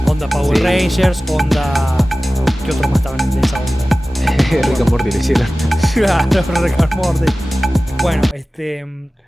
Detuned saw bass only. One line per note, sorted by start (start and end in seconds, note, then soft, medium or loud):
0.19 0.29 C2 medium
0.31 0.41 C2 medium
0.43 0.53 C2 medium
0.67 0.77 C2 medium
0.79 0.89 C2 medium
0.91 1.01 A#1 medium
1.15 1.25 C2 medium
1.27 1.37 C2 medium
1.39 1.49 C2 medium
1.63 1.73 D#2 medium
1.75 1.85 D#2 loud
1.87 1.97 D#2 loud
2.11 2.21 C2 medium
2.23 2.33 C2 loud
2.35 2.45 C2 medium
2.59 2.69 C2 medium
2.71 2.81 C2 medium
2.83 2.93 C2 medium
3.07 3.17 C2 medium
3.19 3.29 C2 loud
3.31 3.41 C2 medium
3.55 3.65 C2 medium
3.67 3.77 C2 loud
3.79 3.89 C2 loud
4.03 4.13 C2 medium
4.15 4.25 C2 loud
4.27 4.37 C2 medium
4.51 4.61 C2 medium
4.63 4.73 C2 medium
4.75 4.85 A#1 medium
4.99 5.09 C2 medium
5.11 5.21 C2 medium
5.23 5.33 C2 medium
5.47 5.57 D#2 medium
5.59 5.69 D#2 loud
5.71 5.81 D#2 medium
5.95 6.05 C2 medium
6.07 6.17 C2 loud
6.19 6.29 C2 medium
6.43 6.53 C2 medium
6.55 6.65 C2 medium
6.67 6.77 C2 medium
6.91 7.01 C2 medium
7.03 7.13 C2 loud
7.15 7.25 C2 medium
7.39 7.49 C2 medium
7.51 7.61 C2 loud
7.63 7.73 C2 medium
7.87 7.97 C2 medium
7.99 8.09 C2 loud
8.11 8.21 C2 medium